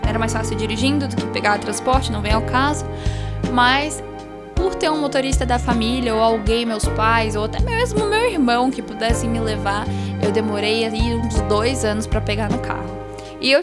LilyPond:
<<
  \new Staff \with { instrumentName = "Grand piano" } { \time 6/8 \key g \phrygian \tempo 4. = 53 << { r2. | r2. | r2. | r2. |
r2 f''8 bes''8 | r2. | } \\ { <bes d' f' aes' a'>4 r8 <bes d' f' a'>4 r8 | <c' ees' g' aes'>4 r8 <c' ees' g' aes'>4 r8 | <des' f' ges' a' bes'>4 r8 <des' f' ges' des''>4 r8 | <d' f' a' bes'>4 r8 <d' f' a' bes'>4 r8 |
<d' f' a' c''>4 r8 <d' f' a' bes'>4 r8 | <ees' g' aes' c''>4 r8 <ees' g' aes' c''>4 r8 | } >> }
  \new Staff \with { instrumentName = "Clean electric guitar" } { \time 6/8 \key g \phrygian r4. r16 g'16 <d' f'>16 <bes d'>8. | r2. | r2 <bes des'>16 <c' ees'>16 <des' f'>16 <ees' ges'>16~ | <ees' ges'>16 r2 r8. |
r2. | r2. | }
  \new Staff \with { instrumentName = "String section" } { \time 6/8 \key g \phrygian << { <f g''>2.~ | <f g''>2. | <ees f''>2. | <f g''>2.~ |
<f g''>2.~ | <f g''>2. | } \\ { <bes a'>2. | <aes ees'>2. | <ges des'>2. | <g bes>2.~ |
<g bes>2. | <aes ees'>2. | } >> }
  \new Staff \with { instrumentName = "Fingered electric bass" } { \clef bass \time 6/8 \key g \phrygian g,,4 g,4. e,,8 | f,,4 aes,,2 | ees,4 des,4. ges,,8 | g,,4 bes,,2 |
g,,4 g,4. e,,8 | f,,4 aes,,2 | }
  \new DrumStaff \with { instrumentName = "Drums" } \drummode { \time 6/8 <hh bd>8 hh8 hh8 <hh sn>8 hh8 <hh bd>8 | <hh bd>8 hh8 <hh bd>8 <hh sn>8 hh8 hh8 | <hh bd>8 hh8 <hh bd>8 <hh sn>8 hh8 <hh bd>8 | <hh bd>8 hh8 <hh bd>8 <hh sn>8 hh8 hh8 |
<hh bd>8 hh8 hh8 <hh sn>8 hh8 <hh bd>8 | <hh bd>8 hh8 <hh bd>8 <hh sn>8 hh8 hh8 | }
>>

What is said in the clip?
era mais fácil dirigindo do que pegar transporte, não vem ao caso. Mas por ter um motorista da família, ou alguém, meus pais, ou até mesmo meu irmão que pudessem me levar, eu demorei aí uns dois anos para pegar no carro. E eu